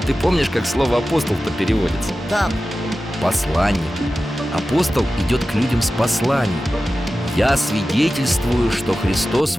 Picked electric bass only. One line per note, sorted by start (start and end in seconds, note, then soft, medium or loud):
0.03 0.20 D2 medium
0.23 0.66 F2 medium
0.75 0.84 D2 medium
0.86 1.54 D2 medium
1.68 1.89 A#1 loud
1.89 2.32 G1 medium
2.41 2.50 G#1 medium
2.51 3.19 A1 medium
3.34 3.51 D2 loud
3.54 3.97 F2 medium
4.07 4.15 D2 medium
4.17 4.85 D2 medium
5.00 5.20 A#1 loud
5.20 5.63 G1 medium
5.72 5.81 A#1 medium
5.83 6.51 A1 medium
6.66 6.83 D2 medium
6.87 7.29 F2 loud
7.39 7.47 D2 loud
7.49 8.17 D2 medium
8.31 8.52 A#1 loud
8.52 8.95 G1 medium
9.03 9.12 G#1 medium
9.15 9.41 A1 medium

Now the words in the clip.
ты помнишь, как слово апостол-то переводится? Как? Посланник. Апостол идет к людям с посланием. Я свидетельствую, что Христос